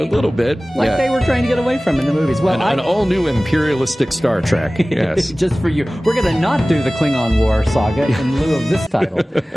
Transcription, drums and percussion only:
0.13 frame drum
1.21 frame drum
1.56 frame drum
2.28 frame drum
3.36 frame drum
3.71 frame drum
4.08 frame drum
4.43 frame drum
5.51 frame drum
5.87 frame drum
6.23 frame drum
6.59 frame drum
7.67 frame drum
8.02 frame drum
8.39 frame drum
8.74 frame drum

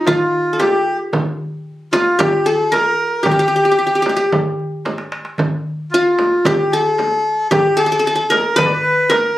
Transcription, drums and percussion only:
0.07 frame drum, darbuka dum
0.60 darbuka tek, frame drum
0.87 darbuka ka
1.13 darbuka dum, frame drum
1.93 darbuka tek, frame drum
2.20 darbuka dum, frame drum
2.73 darbuka tek, frame drum
3.00 darbuka ka
3.25 frame drum, darbuka dum
3.93 darbuka ka
4.06 darbuka tek, frame drum
4.19 darbuka ka
4.32 darbuka dum, frame drum
4.59 darbuka ka
4.85 darbuka tek, frame drum
4.98 darbuka ka
5.12 darbuka tek
5.25 darbuka ka
5.38 darbuka dum, frame drum
6.18 darbuka tek, frame drum
6.45 darbuka dum, frame drum
6.98 darbuka tek, frame drum
7.25 darbuka ka
7.51 darbuka dum, frame drum
8.32 frame drum
8.58 darbuka dum, frame drum
9.11 darbuka tek, frame drum

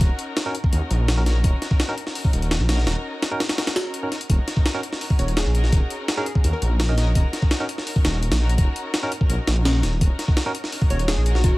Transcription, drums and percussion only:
0.01 kick, closed hi-hat
0.19 closed hi-hat
0.37 snare, closed hi-hat
0.55 closed hi-hat
0.64 kick
0.73 closed hi-hat
0.91 closed hi-hat
1.08 snare, closed hi-hat
1.26 snare, closed hi-hat
1.44 kick, closed hi-hat
1.62 snare, closed hi-hat
1.71 kick
1.80 snare, closed hi-hat
1.98 closed hi-hat
2.07 snare
2.15 open hi-hat
2.25 kick
2.33 closed hi-hat
2.42 closed hi-hat
2.51 snare, closed hi-hat
2.69 snare, closed hi-hat
2.78 snare
2.87 snare, closed hi-hat
3.22 snare, closed hi-hat
3.40 snare, closed hi-hat
3.49 snare, closed hi-hat
3.58 snare, closed hi-hat
3.67 snare, closed hi-hat
3.76 snare, closed hi-hat
3.94 closed hi-hat
4.12 snare, closed hi-hat
4.21 closed hi-hat
4.30 kick, closed hi-hat
4.48 snare, closed hi-hat
4.57 kick
4.66 snare, closed hi-hat
4.83 closed hi-hat
4.93 snare
5.01 open hi-hat
5.10 kick
5.19 closed hi-hat
5.28 closed hi-hat
5.37 snare, closed hi-hat
5.55 closed hi-hat
5.64 snare
5.73 kick, closed hi-hat
5.90 closed hi-hat
6.08 snare, closed hi-hat
6.26 closed hi-hat
6.35 kick
6.44 closed hi-hat
6.62 closed hi-hat
6.80 snare, closed hi-hat
6.98 snare, closed hi-hat
7.15 kick, closed hi-hat
7.33 snare, closed hi-hat
7.42 kick
7.51 snare, closed hi-hat
7.69 closed hi-hat
7.78 snare
7.87 open hi-hat
7.96 kick
8.05 snare, closed hi-hat
8.23 closed hi-hat
8.32 snare, closed hi-hat
8.49 closed hi-hat
8.58 kick, closed hi-hat
8.76 closed hi-hat
8.94 snare, closed hi-hat
9.12 closed hi-hat
9.21 kick
9.30 closed hi-hat
9.47 snare, closed hi-hat
9.65 snare, closed hi-hat
9.83 snare, closed hi-hat
10.01 kick, closed hi-hat
10.19 snare, closed hi-hat
10.28 kick
10.37 snare, closed hi-hat
10.55 closed hi-hat
10.64 snare
10.72 open hi-hat
10.82 kick
10.90 closed hi-hat
10.99 closed hi-hat
11.08 snare, closed hi-hat
11.26 closed hi-hat
11.35 snare
11.44 kick, closed hi-hat

